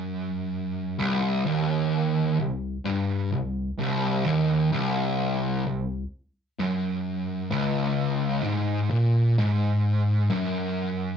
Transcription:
0.00 0.97 F#2 loud
0.99 1.44 C2 loud
1.45 2.37 D#2 loud
2.40 2.76 C2 medium
2.85 3.30 G2 loud
3.32 3.69 C2 medium
3.79 4.24 C2 loud
4.26 4.71 D#2 loud
4.72 5.64 C2 loud
5.67 6.03 C2 medium
6.59 7.50 F#2 loud
7.51 8.42 C#2 loud
8.42 8.88 G#2 loud
8.90 9.35 A#2 loud
9.38 10.29 G#2 loud
10.30 11.16 F#2 loud

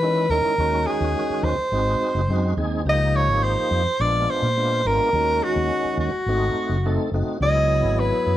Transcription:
0.00 0.26 D#3 medium
0.00 0.27 E3 medium
0.00 0.26 G#3 medium
0.00 0.27 C#4 medium
0.00 0.27 E4 medium
0.00 0.32 B4 loud
0.29 0.43 D#2 medium
0.29 0.55 D#3 medium
0.29 0.55 G#3 medium
0.29 0.55 C#4 medium
0.29 0.55 E4 medium
0.29 0.88 A#4 medium
0.58 0.85 D#2 medium
0.58 1.55 D#3 medium
0.58 1.56 G#3 medium
0.58 1.56 C#4 medium
0.58 1.56 F#4 medium
0.86 1.45 G#4 medium
1.01 1.14 D#2 medium
1.30 muted fretless electric bass stroke soft
1.43 1.57 D#2 loud
1.43 2.58 C5 medium
1.58 muted fretless electric bass stroke soft
1.72 1.99 G#1 medium
1.72 2.21 G#3 medium
1.72 2.21 C4 medium
1.72 2.21 D#4 medium
1.72 2.21 F#4 medium
2.00 muted fretless electric bass stroke soft
2.15 2.28 F#1 medium
2.29 2.55 F#2 medium
2.29 2.54 G#3 medium
2.29 2.54 C4 medium
2.29 2.54 D#4 medium
2.29 2.54 F#4 medium
2.57 2.83 D#2 medium
2.57 2.82 G#3 medium
2.57 2.82 C4 medium
2.57 2.82 D#4 medium
2.57 2.82 G#4 medium
2.85 3.26 C#2 loud
2.85 3.83 F3 medium
2.85 3.83 A#3 medium
2.85 3.83 D#4 medium
2.85 3.83 G4 medium
2.89 3.17 D#5 loud
3.16 3.45 C#5 loud
3.28 3.55 G#1 medium
3.44 4.02 C5 loud
3.71 3.85 F2 medium
4.00 4.26 A#1 medium
4.00 4.49 G#3 medium
4.00 4.49 B3 medium
4.00 4.49 D4 medium
4.00 4.49 F4 medium
4.00 4.31 D5 medium
4.30 4.88 C5 medium
4.42 4.82 A#2 medium
4.57 4.81 G#3 medium
4.57 4.81 B3 medium
4.57 4.82 D4 medium
4.57 4.82 F4 medium
4.85 4.99 G#1 medium
4.85 5.10 G#3 medium
4.85 5.10 B3 medium
4.85 5.10 D4 medium
4.85 5.10 F4 medium
4.85 5.45 A#4 loud
5.00 muted fretless electric bass stroke soft
5.13 5.40 D#2 medium
5.13 6.11 D#3 medium
5.13 6.11 G#3 medium
5.13 6.11 C#4 medium
5.13 6.11 F#4 medium
5.44 6.00 F#4 medium
5.56 5.70 D#2 medium
5.85 muted fretless electric bass stroke soft
5.98 6.12 D#2 loud
5.98 7.10 F#4 medium
6.26 6.54 G#1 medium
6.26 6.77 A3 medium
6.26 6.77 C4 medium
6.26 6.77 D#4 medium
6.26 6.77 F#4 medium
6.69 6.97 F#1 medium
6.86 7.10 A3 medium
6.86 7.10 C4 medium
6.86 7.10 D#4 medium
6.86 7.10 A4 medium
7.12 7.26 F#1 medium
7.12 7.38 A3 medium
7.12 7.38 C4 medium
7.12 7.38 D#4 medium
7.12 7.38 F#4 medium
7.27 muted fretless electric bass stroke soft
7.41 7.81 C#2 loud
7.41 8.37 F#3 medium
7.41 8.37 B3 medium
7.41 8.37 E4 medium
7.41 8.37 G#4 medium
7.41 8.01 D#5 loud
7.83 8.11 G#1 medium
8.00 8.37 B4 medium
8.27 8.37 F#2 medium

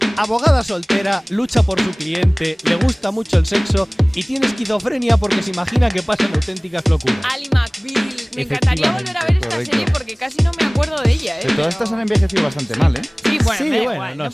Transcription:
0.02 snare loud
0.17 closed hi-hat soft
0.24 open hi-hat loud
0.39 closed hi-hat medium
0.46 kick loud
0.61 closed hi-hat soft
0.68 open hi-hat loud
0.83 closed hi-hat medium
0.90 snare loud
1.05 closed hi-hat soft
1.12 open hi-hat loud
1.27 closed hi-hat medium
1.49 closed hi-hat soft
1.56 kick loud
1.56 open hi-hat loud
1.71 closed hi-hat medium
1.78 snare loud
1.93 closed hi-hat soft
2.01 open hi-hat loud
2.15 finger snap medium
2.15 closed hi-hat medium
2.23 kick loud
2.37 finger snap medium
2.37 closed hi-hat medium
2.45 open hi-hat loud
2.59 closed hi-hat medium
2.67 snare loud
2.81 finger snap medium
2.81 kick medium
2.81 closed hi-hat soft
2.89 open hi-hat loud
3.03 closed hi-hat medium
3.25 closed hi-hat soft
3.33 kick loud
3.33 open hi-hat medium
3.48 closed hi-hat medium
3.55 snare loud
3.70 kick medium
3.70 closed hi-hat soft
3.77 open hi-hat loud
3.92 closed hi-hat medium
3.99 kick loud
4.14 closed hi-hat medium
4.21 open hi-hat loud
4.36 closed hi-hat medium
4.43 snare loud
4.58 closed hi-hat soft
4.65 open hi-hat loud
4.80 closed hi-hat medium
5.02 closed hi-hat soft
5.10 kick loud
5.10 open hi-hat medium
5.24 closed hi-hat medium
5.32 snare loud
5.46 closed hi-hat medium
5.54 open hi-hat medium
5.68 finger snap medium
5.68 closed hi-hat medium
5.76 kick loud
5.90 finger snap medium
5.90 closed hi-hat medium
5.98 open hi-hat loud
6.12 closed hi-hat medium
6.20 snare loud
6.34 finger snap medium
6.34 kick medium
6.34 closed hi-hat soft
6.42 open hi-hat loud
6.56 closed hi-hat medium
6.78 closed hi-hat soft
6.86 kick loud
6.86 open hi-hat medium
7.00 closed hi-hat medium
7.08 snare loud
7.22 closed hi-hat medium
7.30 open hi-hat loud
7.44 closed hi-hat medium
7.52 kick loud
7.66 closed hi-hat medium
7.74 open hi-hat loud
7.89 closed hi-hat medium
7.96 snare loud
8.11 closed hi-hat soft
8.18 open hi-hat loud
8.33 closed hi-hat medium
8.55 closed hi-hat soft
8.62 kick loud
8.62 open hi-hat loud
8.77 closed hi-hat medium
8.84 snare loud
8.99 closed hi-hat medium
9.06 open hi-hat loud
9.21 finger snap medium
9.21 closed hi-hat medium
9.29 kick loud
9.43 finger snap medium
9.43 closed hi-hat medium
9.51 open hi-hat loud
9.65 closed hi-hat medium
9.73 snare loud
9.87 finger snap medium
9.87 kick medium
9.87 closed hi-hat soft
9.95 open hi-hat loud
10.09 closed hi-hat medium
10.31 closed hi-hat soft
10.39 kick loud
10.39 open hi-hat loud
10.53 closed hi-hat medium
10.61 snare loud
10.75 kick medium
10.75 closed hi-hat medium
10.83 open hi-hat loud
10.97 closed hi-hat medium
11.05 kick loud
11.05 crash medium
11.19 closed hi-hat medium
11.27 open hi-hat loud
11.41 closed hi-hat medium
11.49 snare loud
11.64 closed hi-hat soft
11.71 open hi-hat loud
11.86 closed hi-hat medium
12.08 closed hi-hat soft
12.15 kick loud
12.15 open hi-hat loud
12.30 closed hi-hat medium
12.37 snare loud
12.52 closed hi-hat soft
12.59 open hi-hat loud
12.74 finger snap medium
12.74 closed hi-hat medium
12.81 kick loud
12.96 finger snap medium
12.96 closed hi-hat medium
13.03 open hi-hat loud
13.18 closed hi-hat medium
13.25 snare loud
13.40 finger snap medium
13.40 kick medium
13.40 closed hi-hat soft

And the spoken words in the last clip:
Abogada soltera, lucha por su cliente, le gusta mucho el sexo y tiene esquizofrenia porque se imagina que pasan auténticas locuras. Ali McBeal. Me encantaría volver a ver esta Correcto. serie porque casi no me acuerdo de ella, ¿eh? Que todas pero- estas han envejecido bastante Sí. mal, ¿eh? Sí, bueno, Sí, bueno, igual, no no sé.